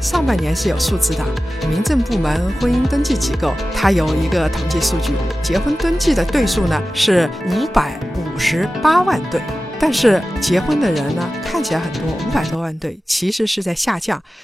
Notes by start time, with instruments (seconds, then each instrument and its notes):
Already playing: kora A3 B3 E4 G4 A4, string section A3 E4 B4, synth stab C4 E4 G4 A4
0.03 muted conga, djembe tone, shekere
0.14 sub bass C2, kora E3, synth stab C4 E4 G4 A4, high conga, low conga, shekere
0.27 djembe tone, djembe bass, shekere
0.39 kora E4, kick, cross-stick, muted conga, high conga, shekere
0.52 kora A4, low conga, shekere
0.63 high conga, shekere
0.77 kora C4, muted conga, high conga, shekere
0.88 sub bass A1, kora A3, synth stab C4 E4 G4 A4, kick, shekere
1.02 shekere
1.12 muted conga, shekere
1.25 synth stab C4 E4 G4 A4, low conga, shekere
1.36 kora E4, kick, cross-stick, shekere
1.50 kora A4, muted conga, shekere
1.61 sub bass E1, kora A3, djembe slap, djembe tone, low conga, shekere
1.74 shekere
1.86 sub bass E1, kora G4, kick, cross-stick, shekere
1.99 muted conga, shekere
2.11 kora E3, high conga, shekere
2.24 shekere
2.36 kora E4, kick, cross-stick, muted conga, shekere
2.48 kora A4, djembe bass, shekere
2.60 sub bass A1, high conga, djembe tone, shekere
2.73 kora C4, muted conga, high conga, shekere
2.85 sub bass A1, kora A3, synth stab C4 E4 G4 A4, string section C5, kick, shekere
2.98 djembe tone, shekere
3.09 muted conga, shekere
3.22 synth stab C4 E4 G4 A4, low conga, shekere
3.34 kora E4, kick, cross-stick, shekere
3.46 kora A4, muted conga, shekere
3.58 sub bass E1, kora A3, djembe slap, djembe tone, shekere
3.72 shekere
3.83 sub bass A1, kora G4, kick, cross-stick, shekere
3.96 muted conga, djembe tone, shekere
4.07 sub bass C2, kora E3, synth stab C4 E4 G4 A4, high conga, low conga, shekere
4.21 djembe tone, djembe bass, shekere
4.32 kora E4, kick, cross-stick, muted conga, high conga, shekere
4.45 kora A4, low conga, shekere
4.56 high conga, shekere
4.69 kora C4, muted conga, high conga, shekere
4.81 sub bass A1, kora A3, synth stab C4 E4 G4 A4, shekere
4.94 djembe tone, shekere
5.05 muted conga, djembe slap, shekere
5.19 synth stab C4 E4 G4 A4, low conga, shekere
5.30 kora E4, cross-stick, shekere
5.43 kora A4, muted conga, high conga, shekere
5.55 sub bass E1, kora A3, djembe slap, djembe tone, low conga, shekere
5.68 shekere
5.79 sub bass E1, kora G4, cross-stick, shekere
5.92 muted conga, shekere
6.04 kora E3, high conga, shekere
6.17 shekere
6.28 kora E4, cross-stick, high tom, muted conga, shekere
6.42 synth stab C4 E4 G4 A4, kora A4, high tom, djembe bass, shekere
6.53 sub bass A1, djembe tone, high conga, shekere
6.67 kora C4, mid tom, muted conga, high conga, shekere
6.78 string section G3 D4 A4, kora A3, synth stab B3 D4 G4 A4
6.91 djembe tone
7.03 muted conga
7.16 synth stab B3 D4 G4 A4, low conga
7.27 kora E4
7.40 kora A4, muted conga
7.51 kora A3, djembe slap, djembe tone
7.77 kora G4
7.89 muted conga, djembe tone
8.01 kora E3, synth stab B3 D4 G4 A4, high conga, low conga
8.14 djembe tone, djembe bass
8.25 kora E4, muted conga, high conga
8.39 kora A4, low conga
8.50 high conga
8.63 kora B3, muted conga, high conga
8.75 kora A3, synth stab B3 D4 G4 A4
8.99 muted conga
9.12 synth stab B3 D4 G4 A4, low conga
9.24 kora E4
9.37 kora A4, muted conga, high conga
9.48 kora A3, djembe slap, djembe tone, low conga
9.73 kora G4
9.87 muted conga
9.98 kora E3, high conga
10.22 kora E4, muted conga
10.36 kora A4, djembe bass
10.47 djembe tone, high conga
10.60 kora B3, muted conga, high conga
10.71 kora A3, synth stab B3 D4 G4 A4, shekere
10.85 djembe tone, shekere
10.95 muted conga, shekere
11.08 synth stab B3 D4 G4 A4, low conga, shekere
11.21 kora E4, shekere
11.33 kora A4, muted conga, shekere
11.45 kora A3, djembe slap, djembe tone, shekere
11.59 shekere
11.70 kora G4, shekere
11.82 muted conga, djembe tone, shekere
11.94 kora E3, synth stab B3 D4 G4 A4, high conga, low conga, shekere
12.07 djembe tone, djembe bass, shekere
12.19 kora E4, muted conga, high conga, shekere
12.32 kora A4, low conga, shekere
12.43 high conga, shekere